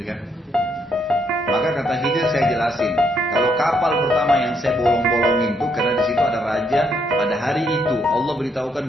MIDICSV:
0, 0, Header, 1, 3, 480
1, 0, Start_track
1, 0, Tempo, 375000
1, 692, Time_signature, 5, 2, 24, 8
1, 10724, End_track
2, 0, Start_track
2, 0, Title_t, "Grand piano"
2, 0, Program_c, 0, 0
2, 695, Note_on_c, 0, 77, 61
2, 1005, Note_off_c, 0, 77, 0
2, 1173, Note_on_c, 0, 75, 53
2, 1409, Note_on_c, 0, 77, 56
2, 1484, Note_off_c, 0, 75, 0
2, 1723, Note_off_c, 0, 77, 0
2, 1888, Note_on_c, 0, 75, 53
2, 2203, Note_off_c, 0, 75, 0
2, 2373, Note_on_c, 0, 78, 56
2, 2685, Note_off_c, 0, 78, 0
2, 2854, Note_on_c, 0, 75, 62
2, 3093, Note_on_c, 0, 77, 63
2, 3165, Note_off_c, 0, 75, 0
2, 3404, Note_off_c, 0, 77, 0
2, 3574, Note_on_c, 0, 75, 61
2, 3812, Note_on_c, 0, 77, 69
2, 3885, Note_off_c, 0, 75, 0
2, 4124, Note_off_c, 0, 77, 0
2, 4287, Note_on_c, 0, 75, 57
2, 4602, Note_off_c, 0, 75, 0
2, 4772, Note_on_c, 0, 78, 60
2, 5084, Note_off_c, 0, 78, 0
2, 5250, Note_on_c, 0, 75, 75
2, 5487, Note_on_c, 0, 77, 70
2, 5564, Note_off_c, 0, 75, 0
2, 5802, Note_off_c, 0, 77, 0
2, 5967, Note_on_c, 0, 75, 65
2, 6216, Note_on_c, 0, 77, 71
2, 6282, Note_off_c, 0, 75, 0
2, 6525, Note_off_c, 0, 77, 0
2, 6693, Note_on_c, 0, 75, 60
2, 7004, Note_off_c, 0, 75, 0
2, 7173, Note_on_c, 0, 78, 55
2, 7485, Note_off_c, 0, 78, 0
2, 7654, Note_on_c, 0, 75, 69
2, 7903, Note_on_c, 0, 77, 65
2, 7965, Note_off_c, 0, 75, 0
2, 8208, Note_off_c, 0, 77, 0
2, 8371, Note_on_c, 0, 75, 50
2, 8607, Note_on_c, 0, 77, 60
2, 8684, Note_off_c, 0, 75, 0
2, 8922, Note_off_c, 0, 77, 0
2, 9099, Note_on_c, 0, 75, 57
2, 9407, Note_off_c, 0, 75, 0
2, 9580, Note_on_c, 0, 78, 48
2, 9887, Note_off_c, 0, 78, 0
2, 10056, Note_on_c, 0, 75, 58
2, 10292, Note_on_c, 0, 82, 63
2, 10366, Note_off_c, 0, 75, 0
2, 10604, Note_off_c, 0, 82, 0
2, 10724, End_track
3, 0, Start_track
3, 0, Title_t, "Clean electric guitar"
3, 0, Program_c, 1, 27
3, 1655, Note_on_c, 1, 65, 51
3, 1895, Note_on_c, 1, 71, 55
3, 1965, Note_off_c, 1, 65, 0
3, 2205, Note_off_c, 1, 71, 0
3, 2614, Note_on_c, 1, 71, 52
3, 2925, Note_off_c, 1, 71, 0
3, 4056, Note_on_c, 1, 65, 57
3, 4297, Note_on_c, 1, 71, 54
3, 4366, Note_off_c, 1, 65, 0
3, 4606, Note_off_c, 1, 71, 0
3, 5017, Note_on_c, 1, 71, 56
3, 5326, Note_off_c, 1, 71, 0
3, 6459, Note_on_c, 1, 65, 68
3, 6695, Note_on_c, 1, 71, 61
3, 6767, Note_off_c, 1, 65, 0
3, 7005, Note_off_c, 1, 71, 0
3, 7417, Note_on_c, 1, 71, 55
3, 7726, Note_off_c, 1, 71, 0
3, 8853, Note_on_c, 1, 65, 55
3, 9098, Note_on_c, 1, 71, 54
3, 9165, Note_off_c, 1, 65, 0
3, 9406, Note_off_c, 1, 71, 0
3, 9816, Note_on_c, 1, 71, 44
3, 10126, Note_off_c, 1, 71, 0
3, 10724, End_track
0, 0, End_of_file